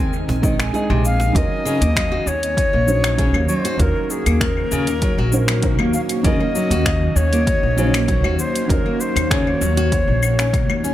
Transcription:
Already playing: upright bass D#2, felt piano G#3 C4 D#4 C5 D#5, ambient pad C4 D#4 A#4 D#5, synth texture G#5
0.00 nylon-string guitar C4
0.13 cabasa
0.28 upright bass A#1, cajon bass
0.42 nylon-string guitar D#3, felt piano G#3 C4 D#4 D#5, kick, cajon slap, cabasa
0.59 nylon-string guitar D#3, finger snap, cabasa
0.73 felt piano G#3 C4 D#4 D#5, nylon-string guitar G#4, cabasa
0.90 upright bass A#1, nylon-string guitar C3
1.05 native american-style wooden flute F5, cabasa
1.20 cajon slap, cabasa
1.33 upright bass D#2, felt piano F#3 C#4 D#4 A#4, ambient pad A#3 C#4 D#4 F#4, native american-style wooden flute D#5, kick, closed hi-hat, cabasa
1.65 nylon-string guitar C#3, cabasa
1.81 upright bass D#2, nylon-string guitar A#3, closed hi-hat, cabasa
1.96 nylon-string guitar F#3, finger snap, kick, closed hi-hat, cabasa
2.12 nylon-string guitar F#4
2.26 upright bass D#2, native american-style wooden flute C#5, cabasa
2.43 closed hi-hat, cabasa
2.57 kick, closed hi-hat, cabasa
2.73 upright bass A#1, nylon-string guitar A#3
2.87 felt piano F#3 C#4 D#4 C5, cabasa
3.04 finger snap, closed hi-hat, cabasa, claves
3.18 nylon-string guitar C#3, felt piano F#3 C#4 D#4 C#5, kick, closed hi-hat, cabasa
3.34 upright bass D#2, nylon-string guitar A#3, claves
3.49 nylon-string guitar F#3, native american-style wooden flute C5, cabasa
3.65 nylon-string guitar F#4, closed hi-hat, cabasa
3.77 upright bass D#2, felt piano F#3 C#4 D#4 A#4, native american-style wooden flute A#4, kick, closed hi-hat, cabasa
4.03 native american-style wooden flute A#4
4.10 native american-style wooden flute G#4, cabasa
4.26 upright bass D#2, nylon-string guitar A#3, closed hi-hat, cabasa, claves
4.41 native american-style wooden flute A#4, finger snap, kick, closed hi-hat, cabasa
4.72 upright bass D#2, nylon-string guitar C#3, cabasa
4.87 nylon-string guitar A#3, closed hi-hat, cabasa
5.02 nylon-string guitar F#3, kick, closed hi-hat, cabasa
5.18 upright bass A#1, nylon-string guitar F#4
5.32 felt piano F#3 C#4 D#4 C5, cabasa
5.48 finger snap, closed hi-hat, cabasa
5.63 felt piano F#3 C#4 D#4 C5, kick, closed hi-hat, cabasa
5.79 upright bass D#2, nylon-string guitar A#3, claves
5.93 native american-style wooden flute F5, cabasa
6.09 closed hi-hat, cabasa
6.23 upright bass D#2, nylon-string guitar C#3, felt piano F#3 C#4 D#4 A#4, native american-style wooden flute D#5, kick, closed hi-hat, cabasa
6.40 nylon-string guitar A#3
6.55 nylon-string guitar F#3, cabasa
6.71 upright bass D#2, nylon-string guitar F#4, closed hi-hat, cabasa
6.86 finger snap, kick, closed hi-hat, cabasa
7.16 upright bass D#2, native american-style wooden flute C#5, cabasa
7.33 nylon-string guitar A#3, closed hi-hat, cabasa
7.47 kick, closed hi-hat, cabasa
7.63 upright bass A#1
7.77 nylon-string guitar C#3, felt piano F#3 C#4 D#4 C5, cabasa
7.93 nylon-string guitar A#3, finger snap, closed hi-hat, cabasa, claves
8.07 felt piano F#3 C#4 D#4 C#5, nylon-string guitar F#3, kick, closed hi-hat, cabasa
8.24 upright bass D#2, nylon-string guitar F#4, claves
8.39 native american-style wooden flute C5, cabasa
8.56 closed hi-hat, cabasa
8.68 upright bass D#2, felt piano F#3 C#4 D#4, native american-style wooden flute A#4, kick, closed hi-hat, cabasa
8.72 felt piano A#4
8.86 nylon-string guitar A#3
9.00 native american-style wooden flute C5, cabasa
9.16 upright bass D#2, closed hi-hat, cabasa, claves
9.31 nylon-string guitar C#3, native american-style wooden flute C#5, finger snap, kick, closed hi-hat, cabasa
9.47 nylon-string guitar A#3
9.61 upright bass D#2, nylon-string guitar F#3, cabasa
9.77 nylon-string guitar F#4, closed hi-hat, cabasa
9.92 kick, closed hi-hat, cabasa
10.08 upright bass A#1
10.23 cabasa, claves
10.39 nylon-string guitar C#4, finger snap, closed hi-hat, cabasa
10.53 kick, closed hi-hat, cabasa
10.69 upright bass D#2, claves
10.84 nylon-string guitar C#4, cabasa

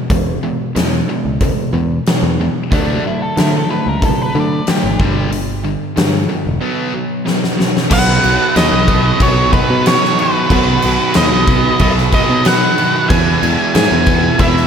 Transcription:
0.10 picked electric bass E1, distorted electric guitar E2 B2, overdriven electric guitar E3 G#3, kick, open hi-hat
0.43 distorted electric guitar E2 B2, overdriven electric guitar E3 G#3
0.75 distorted electric guitar E2 B2, picked electric bass E2, overdriven electric guitar E3 G#3, snare, open hi-hat
1.08 distorted electric guitar E2 B2, overdriven electric guitar E3 G#3
1.25 picked electric bass C#2
1.41 distorted electric guitar E2 B2, overdriven electric guitar E3 G#3, kick, open hi-hat
1.73 picked electric bass E2, distorted electric guitar E2 B2, overdriven electric guitar E3 G#3
2.06 distorted electric guitar E2 B2, overdriven electric guitar E3 G#3, snare, open hi-hat
2.23 picked electric bass E2
2.40 distorted electric guitar E2 B2, overdriven electric guitar E3 G#3
2.71 picked electric bass D2, overdriven electric guitar D3 F#3 A3, distorted electric guitar D3 A3 D4, lead electric guitar D4, kick, open hi-hat
3.04 overdriven electric guitar D3 F#3, distorted electric guitar D3 A3, lead electric guitar E4
3.22 lead electric guitar A4
3.36 overdriven electric guitar D3 F#3, picked electric bass D3, distorted electric guitar D3 A3, lead electric guitar E4, snare, open hi-hat
3.56 lead electric guitar A4
3.69 overdriven electric guitar D3 F#3, distorted electric guitar D3 A3, lead electric guitar B4
3.87 picked electric bass C#2, lead electric guitar A#4
4.02 overdriven electric guitar D3 F#3, distorted electric guitar D3 A3, lead electric guitar A4, kick, open hi-hat
4.22 lead electric guitar B4
4.35 distorted electric guitar D3 A3, picked electric bass D3, overdriven electric guitar D3 F#3
4.40 lead electric guitar D5
4.67 distorted electric guitar D3 A3, overdriven electric guitar D3 F#3, lead electric guitar G4, snare, open hi-hat
4.84 picked electric bass G#1
4.99 picked electric bass G1, distorted electric guitar G2 D3 G3, overdriven electric guitar G2 D3 G3, kick
5.31 overdriven electric guitar G2 D3, distorted electric guitar G2 D3, open hi-hat
5.64 overdriven electric guitar G2 D3, distorted electric guitar G2 D3
5.96 distorted electric guitar G2 D3, overdriven electric guitar G2 D3, picked electric bass G2, snare, open hi-hat
6.29 distorted electric guitar G2 D3, overdriven electric guitar G2 D3
6.47 picked electric bass E1
6.60 overdriven electric guitar B2 F#3 B3, distorted electric guitar B2 F#3 B3
6.93 distorted electric guitar B2 F#3, overdriven electric guitar B2 F#3
7.25 overdriven electric guitar B2 F#3, distorted electric guitar B2 F#3, snare
7.44 snare
7.57 overdriven electric guitar B2 F#3, distorted electric guitar B2 F#3, snare
7.77 snare
7.90 picked electric bass B1, distorted electric guitar B2 F#3 B3, overdriven electric guitar B2, lead electric guitar B4 F#5, kick, crash
8.23 picked electric bass B1, overdriven electric guitar F#3, crash
8.55 picked electric bass D#2, overdriven electric guitar D#4, lead electric guitar B4 D#5, snare, crash
8.73 picked electric bass B1
8.88 overdriven electric guitar B3, kick, crash
9.19 picked electric bass B1, distorted electric guitar B2 F#3 B3, overdriven electric guitar F#3, lead electric guitar F#4 C#5, kick, crash
9.53 overdriven electric guitar D#4, lead electric guitar F#4 B4, kick, crash
9.70 picked electric bass B2
9.86 overdriven electric guitar F#3, lead electric guitar F#4 C#5, snare, crash
10.04 snare
10.18 overdriven electric guitar D#3, lead electric guitar F#4 B4, crash
10.49 picked electric bass B1, distorted electric guitar B2 F#3 B3, overdriven electric guitar B2, kick, crash
10.82 picked electric bass B1, overdriven electric guitar F#3, crash
11.14 picked electric bass D#2, overdriven electric guitar D#4, lead electric guitar B4 D#5, snare, crash
11.33 picked electric bass B1
11.47 overdriven electric guitar B3, kick, crash
11.79 picked electric bass B1, distorted electric guitar B2 F#3 B3, overdriven electric guitar F#3, lead electric guitar B4 D#5, kick, crash
11.98 snare
12.11 overdriven electric guitar D#4, lead electric guitar B4 D#5, kick, crash
12.30 picked electric bass B2
12.43 overdriven electric guitar F#3, lead electric guitar B4 F#5, snare, crash
12.78 overdriven electric guitar D#3, crash
13.09 picked electric bass E2, distorted electric guitar E2 B2, overdriven electric guitar E3, lead electric guitar E5 G#5, kick, crash
13.13 distorted electric guitar E3
13.43 picked electric bass E2, overdriven electric guitar G#3, crash
13.75 picked electric bass G#2, overdriven electric guitar E4, lead electric guitar E5 G#5, snare, crash
13.91 picked electric bass E2
14.06 overdriven electric guitar B3, kick, crash
14.39 picked electric bass E2, distorted electric guitar E2 B2 E3, overdriven electric guitar G#3, lead electric guitar B4 E5, kick, crash
14.57 snare

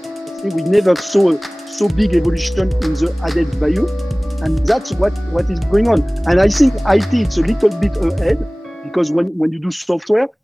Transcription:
Already playing: harp C#4 F#4 C#5
0.04 harp E4 E5, closed hi-hat
0.16 closed hi-hat
0.27 harp D4 D5, closed hi-hat
0.39 closed hi-hat
0.50 harp E4 E5, closed hi-hat
0.58 closed hi-hat
0.66 closed hi-hat
0.74 harp E4 E5, open hi-hat
0.85 closed hi-hat
0.97 clap, closed hi-hat
1.09 closed hi-hat
1.20 harp C#4 C#5, closed hi-hat
1.32 closed hi-hat
1.43 clap, closed hi-hat
1.51 closed hi-hat
1.59 closed hi-hat
1.67 closed hi-hat
1.73 closed hi-hat
1.78 closed hi-hat
1.84 closed hi-hat
1.90 808-style bass B1, harp B3 B4, kick, closed hi-hat
2.02 closed hi-hat
2.13 harp A3 A4, closed hi-hat
2.25 808-style bass B1, kick, closed hi-hat
2.37 closed hi-hat
2.44 closed hi-hat
2.52 closed hi-hat
2.60 808-style bass B1, harp B3 B4, kick
2.71 kick, closed hi-hat
2.83 harp C#4 C#5, clap, closed hi-hat
2.95 closed hi-hat
3.06 closed hi-hat
3.18 closed hi-hat
3.29 clap, closed hi-hat
3.53 808-style bass B1, harp B3 B4, kick, closed hi-hat
3.76 harp D4 D5, closed hi-hat
3.88 closed hi-hat
3.99 harp C#4 C#5, closed hi-hat
4.11 808-style bass B1, kick, closed hi-hat
4.23 harp D4 D5, closed hi-hat
4.30 closed hi-hat
4.38 closed hi-hat
4.46 808-style bass B1, harp D4 D5, kick, open hi-hat
4.57 kick, closed hi-hat
4.69 clap, closed hi-hat
4.81 closed hi-hat
4.92 808-style bass B1, harp F#4 F#5, kick, closed hi-hat
5.04 closed hi-hat
5.15 harp F#4 F#5, closed hi-hat
5.39 808-style bass B1, kick, closed hi-hat
5.62 808-style bass F#1, harp E4 E5, kick, closed hi-hat
5.74 closed hi-hat
5.85 808-style bass F#2, harp C#4 C#5, closed hi-hat
5.97 808-style bass F#1, kick, closed hi-hat
6.08 closed hi-hat
6.16 808-style bass C#2, closed hi-hat
6.24 closed hi-hat
6.32 808-style bass F#1, harp D4 D5, kick
6.43 808-style bass F#1, kick, closed hi-hat
6.55 harp E4 E5, clap, closed hi-hat
6.67 closed hi-hat
6.78 closed hi-hat
6.90 808-style bass F#2, closed hi-hat
7.02 clap, closed hi-hat
7.25 808-style bass F#1, harp C#4 C#5, kick, closed hi-hat
7.48 harp E4 E5, closed hi-hat
7.60 closed hi-hat
7.71 harp D4 D5, closed hi-hat
7.83 808-style bass F#1, kick, closed hi-hat
7.95 harp E4 E5, closed hi-hat
8.02 808-style bass F#2, closed hi-hat
8.10 closed hi-hat
8.18 808-style bass F#1, harp E4 E5, kick, open hi-hat
8.29 808-style bass F#1, kick, closed hi-hat
8.64 harp C#4 C#5

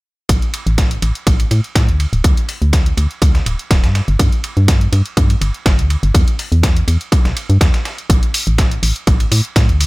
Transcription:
0.29 fm bass A1, kick, closed hi-hat, ride
0.42 closed hi-hat
0.54 closed hi-hat, ride
0.67 fm bass A1, closed hi-hat
0.78 kick, snare, closed hi-hat, ride
0.91 closed hi-hat
1.02 fm bass A1, closed hi-hat, ride
1.15 closed hi-hat
1.27 fm bass A1, kick, closed hi-hat, ride
1.40 closed hi-hat, ride
1.51 fm bass A2, closed hi-hat, ride
1.64 closed hi-hat
1.75 fm bass A2, kick, snare, closed hi-hat, ride
1.88 fm bass D2, closed hi-hat
2.00 closed hi-hat, ride
2.13 fm bass D1, closed hi-hat
2.24 fm bass D2, kick, closed hi-hat, ride
2.37 closed hi-hat
2.49 closed hi-hat, open hi-hat
2.62 fm bass D2, closed hi-hat
2.73 kick, snare, closed hi-hat, ride
2.86 closed hi-hat
2.97 fm bass D2, closed hi-hat, ride
3.11 closed hi-hat
3.22 fm bass D2, kick, closed hi-hat, ride
3.35 snare, closed hi-hat
3.46 fm bass D1, closed hi-hat, ride
3.59 closed hi-hat
3.71 fm bass D1, kick, snare, closed hi-hat, ride
3.84 fm bass G2, snare, closed hi-hat
3.95 snare, closed hi-hat, ride
4.08 fm bass G1, closed hi-hat
4.19 fm bass G2, kick, closed hi-hat, ride
4.32 closed hi-hat
4.44 closed hi-hat, ride
4.57 fm bass G2, closed hi-hat
4.68 kick, snare, closed hi-hat, ride
4.81 closed hi-hat
4.93 fm bass G2, closed hi-hat, ride
5.06 closed hi-hat
5.17 fm bass G2, kick, closed hi-hat, ride
5.30 closed hi-hat, ride
5.41 fm bass G1, closed hi-hat, ride
5.54 closed hi-hat
5.66 fm bass G1, kick, snare, closed hi-hat, ride
5.79 fm bass D2, closed hi-hat
5.90 closed hi-hat, ride
6.03 fm bass G1, closed hi-hat
6.15 fm bass E2, kick, closed hi-hat, ride
6.28 closed hi-hat
6.39 closed hi-hat, open hi-hat
6.52 fm bass E2, closed hi-hat
6.63 kick, snare, closed hi-hat, ride
6.76 closed hi-hat
6.88 fm bass E2, closed hi-hat, ride
7.01 closed hi-hat
7.12 kick, closed hi-hat, ride
7.25 fm bass B1, snare, closed hi-hat
7.37 closed hi-hat, ride
7.50 fm bass G2, closed hi-hat
7.61 fm bass E2, kick, snare, closed hi-hat, ride
7.74 snare, closed hi-hat
7.85 snare, closed hi-hat, ride
7.98 closed hi-hat
8.10 fm bass A1, kick, closed hi-hat, ride
8.23 closed hi-hat
8.34 open hi-hat, ride
8.47 fm bass A1, closed hi-hat
8.58 kick, snare, closed hi-hat, ride
8.71 closed hi-hat
8.83 fm bass A1, open hi-hat, ride
8.96 closed hi-hat
9.07 fm bass A1, kick, closed hi-hat, ride
9.20 closed hi-hat, ride
9.32 fm bass A2, open hi-hat, ride
9.45 closed hi-hat
9.56 fm bass A2, kick, snare, closed hi-hat, ride
9.69 fm bass D2, closed hi-hat
9.80 open hi-hat, ride

